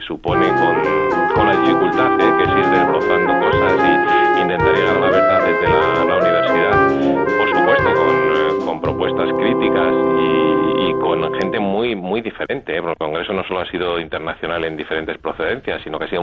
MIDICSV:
0, 0, Header, 1, 7, 480
1, 0, Start_track
1, 0, Tempo, 538117
1, 259, Time_signature, 2, 2, 24, 8
1, 5058, Tempo, 529101
1, 11550, End_track
2, 0, Start_track
2, 0, Title_t, "Flugelhorn"
2, 0, Program_c, 0, 56
2, 294, Note_on_c, 0, 67, 82
2, 401, Note_off_c, 0, 67, 0
2, 431, Note_on_c, 0, 68, 73
2, 675, Note_on_c, 0, 70, 70
2, 688, Note_off_c, 0, 68, 0
2, 753, Note_off_c, 0, 70, 0
2, 758, Note_on_c, 0, 72, 80
2, 998, Note_on_c, 0, 68, 75
2, 1011, Note_off_c, 0, 72, 0
2, 1158, Note_on_c, 0, 70, 70
2, 1171, Note_off_c, 0, 68, 0
2, 1231, Note_on_c, 0, 68, 82
2, 1244, Note_off_c, 0, 70, 0
2, 1367, Note_on_c, 0, 67, 72
2, 1381, Note_off_c, 0, 68, 0
2, 1617, Note_on_c, 0, 68, 70
2, 1630, Note_off_c, 0, 67, 0
2, 1729, Note_on_c, 0, 67, 81
2, 1742, Note_off_c, 0, 68, 0
2, 1938, Note_off_c, 0, 67, 0
2, 1943, Note_on_c, 0, 67, 80
2, 2167, Note_off_c, 0, 67, 0
2, 2205, Note_on_c, 0, 67, 83
2, 2328, Note_on_c, 0, 68, 81
2, 2342, Note_off_c, 0, 67, 0
2, 2564, Note_on_c, 0, 70, 71
2, 2577, Note_off_c, 0, 68, 0
2, 2659, Note_on_c, 0, 72, 90
2, 2672, Note_off_c, 0, 70, 0
2, 2912, Note_on_c, 0, 68, 77
2, 2925, Note_off_c, 0, 72, 0
2, 3041, Note_on_c, 0, 70, 74
2, 3054, Note_off_c, 0, 68, 0
2, 3134, Note_on_c, 0, 72, 100
2, 3147, Note_off_c, 0, 70, 0
2, 3270, Note_on_c, 0, 70, 69
2, 3283, Note_off_c, 0, 72, 0
2, 3366, Note_off_c, 0, 70, 0
2, 3371, Note_on_c, 0, 68, 82
2, 3600, Note_off_c, 0, 68, 0
2, 3621, Note_on_c, 0, 68, 92
2, 3969, Note_off_c, 0, 68, 0
2, 4085, Note_on_c, 0, 70, 82
2, 4242, Note_on_c, 0, 72, 73
2, 4256, Note_off_c, 0, 70, 0
2, 4481, Note_on_c, 0, 73, 70
2, 4495, Note_off_c, 0, 72, 0
2, 4570, Note_on_c, 0, 76, 98
2, 4584, Note_off_c, 0, 73, 0
2, 4813, Note_on_c, 0, 72, 87
2, 4827, Note_off_c, 0, 76, 0
2, 5035, Note_off_c, 0, 72, 0
2, 5040, Note_on_c, 0, 70, 96
2, 5184, Note_on_c, 0, 72, 86
2, 5197, Note_off_c, 0, 70, 0
2, 5426, Note_on_c, 0, 73, 80
2, 5439, Note_off_c, 0, 72, 0
2, 5542, Note_on_c, 0, 76, 97
2, 5555, Note_off_c, 0, 73, 0
2, 5778, Note_on_c, 0, 72, 86
2, 5792, Note_off_c, 0, 76, 0
2, 6000, Note_off_c, 0, 72, 0
2, 6005, Note_on_c, 0, 67, 97
2, 6138, Note_off_c, 0, 67, 0
2, 6400, Note_on_c, 0, 70, 68
2, 6490, Note_off_c, 0, 70, 0
2, 6496, Note_on_c, 0, 72, 81
2, 6740, Note_on_c, 0, 68, 77
2, 6753, Note_off_c, 0, 72, 0
2, 6857, Note_on_c, 0, 73, 88
2, 6871, Note_off_c, 0, 68, 0
2, 6976, Note_on_c, 0, 72, 87
2, 6990, Note_off_c, 0, 73, 0
2, 7042, Note_on_c, 0, 70, 76
2, 7056, Note_off_c, 0, 72, 0
2, 7119, Note_on_c, 0, 72, 87
2, 7132, Note_off_c, 0, 70, 0
2, 7703, Note_off_c, 0, 72, 0
2, 7941, Note_on_c, 0, 72, 68
2, 10548, Note_off_c, 0, 72, 0
2, 11550, End_track
3, 0, Start_track
3, 0, Title_t, "Clarinet"
3, 0, Program_c, 1, 71
3, 286, Note_on_c, 1, 64, 66
3, 397, Note_off_c, 1, 64, 0
3, 415, Note_on_c, 1, 65, 57
3, 651, Note_on_c, 1, 67, 61
3, 664, Note_off_c, 1, 65, 0
3, 749, Note_off_c, 1, 67, 0
3, 767, Note_on_c, 1, 67, 66
3, 980, Note_on_c, 1, 65, 64
3, 994, Note_off_c, 1, 67, 0
3, 1119, Note_on_c, 1, 67, 62
3, 1132, Note_off_c, 1, 65, 0
3, 1218, Note_on_c, 1, 64, 77
3, 1231, Note_off_c, 1, 67, 0
3, 1357, Note_off_c, 1, 64, 0
3, 1357, Note_on_c, 1, 64, 65
3, 1600, Note_on_c, 1, 65, 56
3, 1614, Note_off_c, 1, 64, 0
3, 1700, Note_on_c, 1, 64, 72
3, 1714, Note_off_c, 1, 65, 0
3, 1942, Note_off_c, 1, 64, 0
3, 1954, Note_on_c, 1, 64, 53
3, 2173, Note_off_c, 1, 64, 0
3, 2188, Note_on_c, 1, 61, 63
3, 2314, Note_on_c, 1, 65, 57
3, 2327, Note_off_c, 1, 61, 0
3, 2554, Note_on_c, 1, 67, 62
3, 2567, Note_off_c, 1, 65, 0
3, 2660, Note_on_c, 1, 68, 71
3, 2673, Note_off_c, 1, 67, 0
3, 2891, Note_on_c, 1, 65, 60
3, 2904, Note_off_c, 1, 68, 0
3, 3047, Note_on_c, 1, 67, 66
3, 3060, Note_off_c, 1, 65, 0
3, 3125, Note_on_c, 1, 68, 68
3, 3138, Note_off_c, 1, 67, 0
3, 3263, Note_on_c, 1, 67, 59
3, 3277, Note_off_c, 1, 68, 0
3, 3378, Note_off_c, 1, 67, 0
3, 3383, Note_on_c, 1, 65, 63
3, 3607, Note_off_c, 1, 65, 0
3, 3621, Note_on_c, 1, 65, 59
3, 3968, Note_off_c, 1, 65, 0
3, 4112, Note_on_c, 1, 67, 74
3, 4238, Note_on_c, 1, 68, 67
3, 4252, Note_off_c, 1, 67, 0
3, 4496, Note_on_c, 1, 70, 67
3, 4510, Note_off_c, 1, 68, 0
3, 4599, Note_on_c, 1, 72, 85
3, 4613, Note_off_c, 1, 70, 0
3, 4848, Note_on_c, 1, 68, 75
3, 4861, Note_off_c, 1, 72, 0
3, 5072, Note_off_c, 1, 68, 0
3, 5085, Note_on_c, 1, 67, 72
3, 5220, Note_on_c, 1, 68, 60
3, 5233, Note_off_c, 1, 67, 0
3, 5457, Note_on_c, 1, 70, 73
3, 5471, Note_off_c, 1, 68, 0
3, 5557, Note_on_c, 1, 72, 81
3, 5570, Note_off_c, 1, 70, 0
3, 5806, Note_on_c, 1, 68, 69
3, 5820, Note_off_c, 1, 72, 0
3, 6024, Note_off_c, 1, 68, 0
3, 6030, Note_on_c, 1, 61, 70
3, 6151, Note_off_c, 1, 61, 0
3, 6409, Note_on_c, 1, 67, 58
3, 6495, Note_off_c, 1, 67, 0
3, 6500, Note_on_c, 1, 68, 67
3, 6721, Note_on_c, 1, 65, 70
3, 6735, Note_off_c, 1, 68, 0
3, 6858, Note_on_c, 1, 70, 64
3, 6871, Note_off_c, 1, 65, 0
3, 6968, Note_on_c, 1, 67, 80
3, 6981, Note_off_c, 1, 70, 0
3, 7041, Note_off_c, 1, 67, 0
3, 7041, Note_on_c, 1, 67, 61
3, 7095, Note_off_c, 1, 67, 0
3, 7095, Note_on_c, 1, 67, 78
3, 7691, Note_off_c, 1, 67, 0
3, 7926, Note_on_c, 1, 67, 65
3, 10541, Note_off_c, 1, 67, 0
3, 11550, End_track
4, 0, Start_track
4, 0, Title_t, "French horn"
4, 0, Program_c, 2, 60
4, 489, Note_on_c, 2, 60, 53
4, 587, Note_off_c, 2, 60, 0
4, 971, Note_on_c, 2, 60, 54
4, 1069, Note_off_c, 2, 60, 0
4, 1446, Note_on_c, 2, 60, 66
4, 1546, Note_off_c, 2, 60, 0
4, 1937, Note_on_c, 2, 60, 59
4, 2035, Note_off_c, 2, 60, 0
4, 2424, Note_on_c, 2, 61, 58
4, 2520, Note_off_c, 2, 61, 0
4, 2905, Note_on_c, 2, 61, 59
4, 3001, Note_off_c, 2, 61, 0
4, 3383, Note_on_c, 2, 61, 58
4, 3479, Note_off_c, 2, 61, 0
4, 3853, Note_on_c, 2, 61, 57
4, 3951, Note_off_c, 2, 61, 0
4, 4345, Note_on_c, 2, 60, 51
4, 4440, Note_off_c, 2, 60, 0
4, 4814, Note_on_c, 2, 60, 55
4, 4911, Note_off_c, 2, 60, 0
4, 5300, Note_on_c, 2, 60, 61
4, 5397, Note_off_c, 2, 60, 0
4, 5767, Note_on_c, 2, 60, 72
4, 5867, Note_off_c, 2, 60, 0
4, 6260, Note_on_c, 2, 61, 61
4, 6357, Note_off_c, 2, 61, 0
4, 6721, Note_on_c, 2, 61, 61
4, 6822, Note_off_c, 2, 61, 0
4, 7203, Note_on_c, 2, 60, 52
4, 7303, Note_off_c, 2, 60, 0
4, 7692, Note_on_c, 2, 60, 47
4, 7791, Note_off_c, 2, 60, 0
4, 7929, Note_on_c, 2, 60, 59
4, 10542, Note_off_c, 2, 60, 0
4, 11550, End_track
5, 0, Start_track
5, 0, Title_t, "Euphonium"
5, 0, Program_c, 3, 58
5, 509, Note_on_c, 3, 52, 52
5, 604, Note_off_c, 3, 52, 0
5, 987, Note_on_c, 3, 52, 52
5, 1082, Note_off_c, 3, 52, 0
5, 1468, Note_on_c, 3, 52, 66
5, 1563, Note_off_c, 3, 52, 0
5, 1951, Note_on_c, 3, 52, 69
5, 2045, Note_off_c, 3, 52, 0
5, 2436, Note_on_c, 3, 53, 55
5, 2529, Note_off_c, 3, 53, 0
5, 2916, Note_on_c, 3, 53, 56
5, 3010, Note_off_c, 3, 53, 0
5, 3388, Note_on_c, 3, 53, 59
5, 3483, Note_off_c, 3, 53, 0
5, 3864, Note_on_c, 3, 53, 49
5, 3960, Note_off_c, 3, 53, 0
5, 4333, Note_on_c, 3, 52, 53
5, 4430, Note_off_c, 3, 52, 0
5, 4821, Note_on_c, 3, 52, 59
5, 4916, Note_off_c, 3, 52, 0
5, 5299, Note_on_c, 3, 52, 68
5, 5395, Note_off_c, 3, 52, 0
5, 5793, Note_on_c, 3, 52, 65
5, 5888, Note_off_c, 3, 52, 0
5, 6273, Note_on_c, 3, 53, 59
5, 6368, Note_off_c, 3, 53, 0
5, 6757, Note_on_c, 3, 53, 56
5, 6851, Note_off_c, 3, 53, 0
5, 7208, Note_on_c, 3, 52, 54
5, 7308, Note_off_c, 3, 52, 0
5, 7710, Note_on_c, 3, 52, 47
5, 7805, Note_off_c, 3, 52, 0
5, 7957, Note_on_c, 3, 52, 58
5, 10556, Note_off_c, 3, 52, 0
5, 11550, End_track
6, 0, Start_track
6, 0, Title_t, "Tuba"
6, 0, Program_c, 4, 58
6, 255, Note_on_c, 4, 36, 96
6, 741, Note_on_c, 4, 43, 79
6, 754, Note_off_c, 4, 36, 0
6, 1005, Note_off_c, 4, 43, 0
6, 1227, Note_on_c, 4, 36, 85
6, 1706, Note_on_c, 4, 43, 85
6, 1720, Note_off_c, 4, 36, 0
6, 1970, Note_off_c, 4, 43, 0
6, 2194, Note_on_c, 4, 37, 101
6, 2667, Note_on_c, 4, 32, 86
6, 2680, Note_off_c, 4, 37, 0
6, 2930, Note_off_c, 4, 32, 0
6, 3157, Note_on_c, 4, 37, 94
6, 3634, Note_on_c, 4, 32, 81
6, 3647, Note_off_c, 4, 37, 0
6, 3895, Note_off_c, 4, 32, 0
6, 4108, Note_on_c, 4, 36, 95
6, 4594, Note_on_c, 4, 43, 84
6, 4607, Note_off_c, 4, 36, 0
6, 4852, Note_off_c, 4, 43, 0
6, 5063, Note_on_c, 4, 36, 95
6, 5327, Note_off_c, 4, 36, 0
6, 5545, Note_on_c, 4, 36, 89
6, 5810, Note_off_c, 4, 36, 0
6, 6023, Note_on_c, 4, 37, 105
6, 6503, Note_on_c, 4, 43, 86
6, 6516, Note_off_c, 4, 37, 0
6, 6768, Note_off_c, 4, 43, 0
6, 6970, Note_on_c, 4, 36, 89
6, 7458, Note_on_c, 4, 43, 80
6, 7472, Note_off_c, 4, 36, 0
6, 7724, Note_off_c, 4, 43, 0
6, 7931, Note_on_c, 4, 36, 80
6, 10543, Note_off_c, 4, 36, 0
6, 11550, End_track
7, 0, Start_track
7, 0, Title_t, "Drums"
7, 248, Note_on_c, 9, 36, 64
7, 337, Note_off_c, 9, 36, 0
7, 374, Note_on_c, 9, 38, 27
7, 463, Note_off_c, 9, 38, 0
7, 494, Note_on_c, 9, 38, 25
7, 583, Note_off_c, 9, 38, 0
7, 737, Note_on_c, 9, 38, 24
7, 826, Note_off_c, 9, 38, 0
7, 972, Note_on_c, 9, 38, 23
7, 1061, Note_off_c, 9, 38, 0
7, 1212, Note_on_c, 9, 36, 75
7, 1301, Note_off_c, 9, 36, 0
7, 1351, Note_on_c, 9, 38, 27
7, 1441, Note_off_c, 9, 38, 0
7, 1464, Note_on_c, 9, 38, 25
7, 1553, Note_off_c, 9, 38, 0
7, 1705, Note_on_c, 9, 38, 27
7, 1794, Note_off_c, 9, 38, 0
7, 1956, Note_on_c, 9, 38, 29
7, 2045, Note_off_c, 9, 38, 0
7, 2186, Note_on_c, 9, 36, 74
7, 2275, Note_off_c, 9, 36, 0
7, 2337, Note_on_c, 9, 38, 27
7, 2426, Note_off_c, 9, 38, 0
7, 2436, Note_on_c, 9, 38, 29
7, 2526, Note_off_c, 9, 38, 0
7, 2672, Note_on_c, 9, 38, 30
7, 2762, Note_off_c, 9, 38, 0
7, 3146, Note_on_c, 9, 36, 78
7, 3236, Note_off_c, 9, 36, 0
7, 3277, Note_on_c, 9, 38, 25
7, 3366, Note_off_c, 9, 38, 0
7, 3373, Note_on_c, 9, 38, 27
7, 3462, Note_off_c, 9, 38, 0
7, 3632, Note_on_c, 9, 38, 29
7, 3721, Note_off_c, 9, 38, 0
7, 3773, Note_on_c, 9, 38, 23
7, 3859, Note_off_c, 9, 38, 0
7, 3859, Note_on_c, 9, 38, 25
7, 3948, Note_off_c, 9, 38, 0
7, 4101, Note_on_c, 9, 36, 78
7, 4190, Note_off_c, 9, 36, 0
7, 4231, Note_on_c, 9, 38, 29
7, 4320, Note_off_c, 9, 38, 0
7, 4328, Note_on_c, 9, 38, 28
7, 4417, Note_off_c, 9, 38, 0
7, 4566, Note_on_c, 9, 38, 30
7, 4655, Note_off_c, 9, 38, 0
7, 4807, Note_on_c, 9, 38, 24
7, 4896, Note_off_c, 9, 38, 0
7, 5051, Note_on_c, 9, 36, 79
7, 5142, Note_off_c, 9, 36, 0
7, 5179, Note_on_c, 9, 38, 25
7, 5270, Note_off_c, 9, 38, 0
7, 5297, Note_on_c, 9, 38, 28
7, 5388, Note_off_c, 9, 38, 0
7, 5537, Note_on_c, 9, 38, 23
7, 5628, Note_off_c, 9, 38, 0
7, 5772, Note_on_c, 9, 38, 27
7, 5863, Note_off_c, 9, 38, 0
7, 6019, Note_on_c, 9, 36, 77
7, 6110, Note_off_c, 9, 36, 0
7, 6148, Note_on_c, 9, 38, 27
7, 6238, Note_off_c, 9, 38, 0
7, 6267, Note_on_c, 9, 38, 28
7, 6358, Note_off_c, 9, 38, 0
7, 6514, Note_on_c, 9, 38, 25
7, 6605, Note_off_c, 9, 38, 0
7, 6746, Note_on_c, 9, 38, 20
7, 6837, Note_off_c, 9, 38, 0
7, 6978, Note_on_c, 9, 36, 72
7, 7069, Note_off_c, 9, 36, 0
7, 7121, Note_on_c, 9, 38, 24
7, 7212, Note_off_c, 9, 38, 0
7, 7240, Note_on_c, 9, 38, 24
7, 7331, Note_off_c, 9, 38, 0
7, 7476, Note_on_c, 9, 38, 27
7, 7567, Note_off_c, 9, 38, 0
7, 7607, Note_on_c, 9, 38, 22
7, 7698, Note_off_c, 9, 38, 0
7, 7704, Note_on_c, 9, 38, 27
7, 7794, Note_off_c, 9, 38, 0
7, 7942, Note_on_c, 9, 36, 71
7, 8033, Note_off_c, 9, 36, 0
7, 11550, End_track
0, 0, End_of_file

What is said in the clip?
supone con, con la dificultad, ¿eh? que es ir desbrozando cosas y intentar llegar a la verdad desde la universidad. Por supuesto, con, eh, con propuestas críticas y, y con gente muy muy diferente. ¿eh? Porque el Congreso no solo ha sido internacional en diferentes procedencias, sino que ha sido